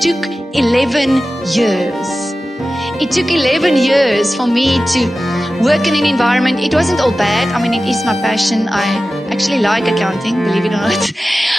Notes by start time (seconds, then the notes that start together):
Already playing: G5
0.03 G3 A#3 D4 G4
0.38 A#3 D4 G4
0.54 F2 C3 F3 A#3 C4 F4 A#4
0.89 F3 A#3 C4 F4 C5
1.05 F2 C3 F3 A#3 C4 F4 D#5
1.24 D5
1.40 F3 A#3 C4 F4 C5
1.56 G3 A#3 D4 G4 D5
1.75 C5
1.90 G3 A#3 D4 G4 A#4
2.07 G3 A#3 D4 G4
2.42 A#3 D4 G4
2.59 F2 C3 F3 A#3 C4 F4 A#4
2.93 F3 A#3 C4 F4 C5
3.10 F2 C3 F3 A#3 C4 F4 D#5
3.27 D5
3.45 F3 A#3 C4 F4
3.60 G3 A#3 D4 G4 C5
3.86 A4 A#4
3.95 G3 A#3 D4 G4 C5
4.12 G3 A#3 D4 G4 D5
4.47 A#3 D4 G4 A#4
4.63 F2 C3 F3 A#3 C4 F4 A#4
4.99 F2 F3 A#3 C4 F4 C5
5.15 F2 C3 F3 A#3 C4 F4 D#5
5.34 D5
5.50 F3 A#3 C4 F4 C5
5.66 G2 G3 A#3 D4 G4 D5
6.02 G2 G3 A#3 D4 G4 A#4
6.18 G3 A#3 D4 G4
6.53 A#3 D4 G4 A4
6.70 F2 C3 F3 A#3 C4 F4 A#4
7.05 F2 F3 A#3 C4 F4 C5
7.21 F2 C3 F3 A#3 C4 F4 D#5
7.56 F3 A#3 C4 F4 F5
7.72 G2 G3 A#3 D4 G4 G5
8.07 G2 G3 A#3 D4 G4
8.23 G3 A#3 D4 G4
8.58 A#3 D4 G4
8.75 G3 A#3 D4 G4 D5
8.93 A#3 D4 G4 A#4
9.10 D3 G3 A#3 D4 G4 D5
9.22 C5 D5
9.26 G3 A#3 D4 G4
9.45 G3 A#3 D4 G4 A#4
9.61 A#3 D4 G4 A#4
9.77 F3 A3 C4 F4 A4
9.96 A3 C4 F4 C5
10.12 C3 F3 A3 C4 F4 A#4
10.29 F3 A3 C4 F4 A4
10.48 F3 A3 C4 F4
10.65 A3 C4 F4
10.81 G2 G3 A#3 D4 G4 D5
11.00 A#3 D4 G4 A#4